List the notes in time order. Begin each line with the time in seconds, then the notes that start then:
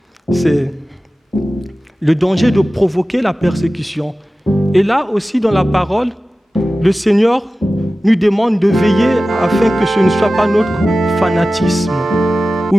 0.28 F2 C3 F3 G3 A3 F4
1.33 C2 C3 G3 A3 F4
2.37 F2 D3 F3 A3 F4
3.41 F2 D3 F3 A3 F4
4.46 G1 G2 D3 G3 B3 G4
5.50 D2 D3 G3 B3 G4
6.55 C2 C3 E3 G3 C4 G4
7.61 G1 G2 E3 G3 C4 G4
8.69 F2 F3 A3 C4 G4
8.74 A4 C5 F5
9.00 E5
9.27 A4 C5 F5
9.51 C2 C3 F3 A3 C4 G4
9.80 C5 G5
10.01 F2 F3 A3 C4
10.06 G4
10.33 A5
10.59 F5
10.63 D2
10.70 D#2
10.75 E2
10.80 F2 F3 A3 D4
10.84 A4 E5
11.60 F2 F3 A3 D4 A4 D5
11.87 F4 A4 D5
12.10 F2 F3 A3 D4 A4